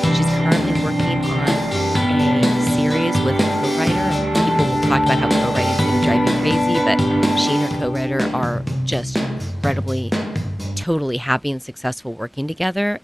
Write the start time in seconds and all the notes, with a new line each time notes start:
Already playing: D4
0.03 C2 E3 G3 C4 D4 G4, kick, hi-hat pedal, open hi-hat, tambourine
0.27 C2 D4, hi-hat pedal, open hi-hat, tambourine
0.39 G3 C4 D4 G4
0.51 D2 C4, snare, hi-hat pedal, open hi-hat, tambourine
0.64 G3 C4 D4 G4
0.75 B1 D4, kick, hi-hat pedal, open hi-hat, tambourine
0.99 C2 G3 C4 D4 G4, kick, hi-hat pedal, open hi-hat, tambourine
1.23 C2 G4, hi-hat pedal, open hi-hat, tambourine
1.35 C3 E3 G3 C4 D4 G4
1.47 D4, snare, hi-hat pedal, open hi-hat, tambourine
1.71 F#1 G3 C4 D4 G4, hi-hat pedal, open hi-hat, tambourine
1.95 G1 G3 B3 D4 G4, kick, hi-hat pedal, open hi-hat, tambourine
2.19 D4, hi-hat pedal, open hi-hat
2.31 B1 G3 B3 D4 G4
2.43 B3, snare, hi-hat pedal, open hi-hat, tambourine
2.55 G3 B3 D4 G4
2.67 D4, kick, hi-hat pedal, open hi-hat, tambourine
2.90 G3 B3 D4 G4, hi-hat pedal, open hi-hat, tambourine
3.15 G1 G4, kick, hi-hat pedal, open hi-hat, tambourine
3.27 G2 D3 G3 B3 D4 G4
3.39 D4, snare, hi-hat pedal, open hi-hat, tambourine
3.62 G3 B3 D4 G4, hi-hat pedal, open hi-hat, tambourine
3.86 D2 G3 D4 G4 A4, kick, hi-hat pedal, open hi-hat, tambourine
4.10 D2 D4, hi-hat pedal, open hi-hat, tambourine
4.22 D4 G4 A4
4.34 E2 A3, snare, hi-hat pedal, open hi-hat, tambourine
4.46 D4 G4 A4
4.59 C2 D4, kick, hi-hat pedal, open hi-hat, tambourine
4.82 D2 G3 A3 D4 G4 A4, kick, hi-hat pedal, open hi-hat, tambourine
5.06 D2 G4, hi-hat pedal, open hi-hat, tambourine
5.19 D3 G3 D4 G4 A4
5.31 D4, snare, hi-hat pedal, open hi-hat, tambourine
5.55 F#1 G3 D4 G4 A4, hi-hat pedal, open hi-hat, tambourine
5.78 G1 G3 B3 D4 G4 B4, kick, hi-hat pedal, open hi-hat, tambourine
6.02 D4, kick, hi-hat pedal, open hi-hat, tambourine
6.14 B1 G3 B3 D4 B4
6.27 B3, snare, hi-hat pedal, open hi-hat, tambourine
6.38 G3 B3 D4 B4
6.51 D4, kick, hi-hat pedal, open hi-hat, tambourine
6.74 G3 B3 D4 B4, hi-hat pedal, open hi-hat, tambourine
6.99 G1 G4, kick, hi-hat pedal, open hi-hat, tambourine
7.10 G2 D3 G3 B3 D4 B4
7.23 D4, snare, hi-hat pedal, open hi-hat, tambourine
7.45 G3 B3 D4 G4 B4, hi-hat pedal, open hi-hat, tambourine
7.71 C2, kick, closed hi-hat
7.95 closed hi-hat
8.20 snare, closed hi-hat
8.43 C2, kick, closed hi-hat
8.67 C3, kick, closed hi-hat
8.91 C2, closed hi-hat
9.16 C2, snare, closed hi-hat
9.40 F#1, closed hi-hat
9.63 G1, kick, closed hi-hat
9.88 closed hi-hat
10.12 snare, closed hi-hat
10.36 G1, kick, closed hi-hat
10.60 G2, closed hi-hat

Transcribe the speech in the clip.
She's currently working on a series with a co writer, and people will talk about how co writing is going to drive you crazy, but she and her co writer are just incredibly, totally happy and successful working together.